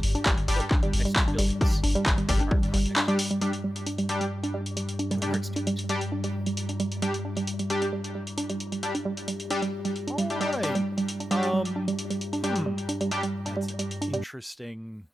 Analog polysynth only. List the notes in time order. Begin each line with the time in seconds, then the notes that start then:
0.48 G3 D4 G4
1.61 G3 D4 G4
2.29 G3 D4 G4
3.08 G3 D4 G4
3.41 G3 D4 G4
4.09 G3 D4 G4
5.22 G3 D4 G4
5.89 G3 D4 G4
7.02 G3 D4 G4
7.70 G3 D4 G4
8.83 G3 D4 G4
9.51 G3 D4 G4
10.30 G3 D4 G4
10.41 G3 D4 G4
10.63 G3 D4 G4
11.31 G3 D4 G4
12.44 G3 D4 G4
13.11 G3 D4 G4